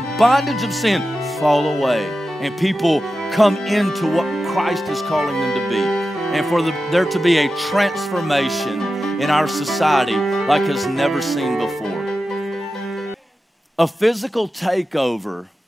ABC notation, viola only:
X:1
M:3/4
L:1/8
Q:1/4=138
K:G
V:1 name="Viola" clef=bass
D2 D2 E F | G2 G2 F z | G,6- | G,6 |
G,4 E,2 | D,4- D, z | G,2 G,2 G,2 | G,2 G,2 G,2 |
G,2 E,2 D,2 | G,2 G,2 G,2 |]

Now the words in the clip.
bondage of sin fall away and people come into what Christ is calling them to be. And for the, there to be a transformation in our society like has never seen before. A physical takeover